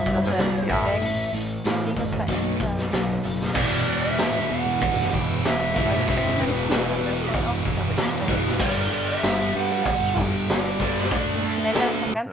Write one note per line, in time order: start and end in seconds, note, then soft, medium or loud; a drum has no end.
0.00 0.22 C2 medium
0.00 0.23 E5 medium
0.06 0.35 C3 medium
0.06 0.35 G3 medium
0.06 kick medium
0.06 open hi-hat soft
0.23 0.70 D5 medium
0.23 snare soft
0.38 0.62 C2 medium
0.38 0.67 C3 medium
0.38 0.67 G3 medium
0.38 snare loud
0.38 open hi-hat medium
0.69 0.94 A1 medium
0.69 1.00 A2 medium
0.69 1.00 E3 medium
0.69 1.00 A3 medium
0.69 1.30 E5 medium
0.69 kick loud
0.69 open hi-hat medium
1.01 1.25 A1 medium
1.01 1.30 A2 medium
1.01 1.30 E3 medium
1.01 open hi-hat medium
1.33 1.57 A1 medium
1.33 1.62 A2 medium
1.33 1.62 E3 medium
1.33 open hi-hat soft
1.64 1.93 A2 medium
1.64 1.89 A2 medium
1.64 1.94 E3 medium
1.64 snare loud
1.64 open hi-hat medium
1.96 2.20 A1 medium
1.96 2.25 A2 medium
1.96 2.26 E3 medium
1.96 kick medium
1.96 open hi-hat medium
2.13 kick medium
2.27 2.52 B1 medium
2.27 2.58 B2 medium
2.27 2.58 F#3 medium
2.27 2.58 B3 medium
2.27 kick medium
2.27 open hi-hat medium
2.60 2.84 B1 medium
2.60 2.89 B2 medium
2.60 2.89 F#3 medium
2.60 kick medium
2.60 open hi-hat medium
2.77 snare soft
2.92 3.16 B1 medium
2.92 3.21 B2 medium
2.92 3.21 F#3 medium
2.92 snare loud
2.92 open hi-hat medium
3.24 3.49 F#1 medium
3.24 3.52 B2 medium
3.24 3.53 F#3 medium
3.24 open hi-hat medium
3.41 snare soft
3.54 3.82 E1 medium
3.54 5.74 E2 loud
3.54 5.75 B2 medium
3.54 5.75 E3 loud
3.54 4.02 D5 medium
3.54 kick loud
3.54 crash loud
3.88 4.14 E1 medium
4.02 4.46 E5 medium
4.18 4.46 E1 loud
4.18 snare loud
4.18 open hi-hat medium
4.51 4.77 E2 medium
4.51 5.09 F#5 loud
4.81 5.09 E1 medium
4.81 kick loud
4.81 open hi-hat medium
4.98 snare soft
5.13 5.40 E1 medium
5.13 5.46 G5 loud
5.13 kick medium
5.44 5.72 E1 loud
5.44 6.07 E5 medium
5.44 snare loud
5.44 open hi-hat medium
5.76 6.03 E1 medium
5.76 6.07 E2 medium
5.76 6.07 B2 medium
5.76 6.06 E3 medium
5.76 kick medium
5.93 snare soft
6.08 6.35 E1 medium
6.08 8.26 E2 medium
6.08 8.27 B2 loud
6.08 8.26 E3 loud
6.08 6.41 E5 medium
6.08 kick loud
6.08 open hi-hat medium
6.40 6.66 E1 medium
6.40 7.30 B4 medium
6.70 6.98 E1 loud
6.70 snare loud
6.70 open hi-hat medium
7.03 7.30 E1 medium
7.34 7.61 E1 medium
7.34 kick loud
7.34 open hi-hat medium
7.65 7.92 E1 loud
7.65 kick medium
7.97 8.23 E2 medium
7.97 snare loud
7.97 open hi-hat medium
8.27 8.55 E1 medium
8.27 8.59 E2 medium
8.27 8.58 B2 medium
8.27 8.57 E3 medium
8.27 kick medium
8.45 snare soft
8.59 8.86 G1 loud
8.59 10.78 G2 loud
8.59 10.79 D3 loud
8.59 10.78 G3 loud
8.59 9.09 D5 medium
8.59 kick loud
8.59 crash loud
8.91 9.18 G1 medium
9.09 9.56 E5 medium
9.22 9.50 G1 loud
9.22 snare loud
9.22 open hi-hat medium
9.55 9.81 G2 medium
9.55 10.14 F#5 medium
9.85 10.12 G1 medium
9.85 kick loud
9.85 open hi-hat medium
10.17 10.44 G1 medium
10.17 10.51 G5 loud
10.17 kick medium
10.49 10.76 G1 loud
10.49 11.04 D5 medium
10.49 snare loud
10.49 open hi-hat medium
10.79 11.07 G1 medium
10.79 11.11 G2 medium
10.79 11.09 D3 medium
10.79 11.09 G3 medium
10.79 kick medium
10.97 snare soft
11.04 11.12 C5 medium
11.11 11.38 D2 medium
11.11 12.14 D3 medium
11.11 12.14 A3 loud
11.11 12.14 D4 loud
11.11 11.45 D5 loud
11.11 kick loud
11.11 open hi-hat medium
11.43 11.70 D2 medium
11.43 12.14 A4 medium
11.74 12.02 D2 loud
11.74 snare loud
11.74 open hi-hat medium
12.06 12.14 D2 medium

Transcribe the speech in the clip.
und dass das er viel Jahren. wächst, sich Dinge verändern. Ja, Wachstum hat ja nichts mit ihm zu tun, das ist ja mit Ja, meine wächst im Moment viel, haben wir ja vorhin auch Ja, aber ich träume nicht von seinem Wachstum. Vielleicht schon. Wie schnell er vom ganz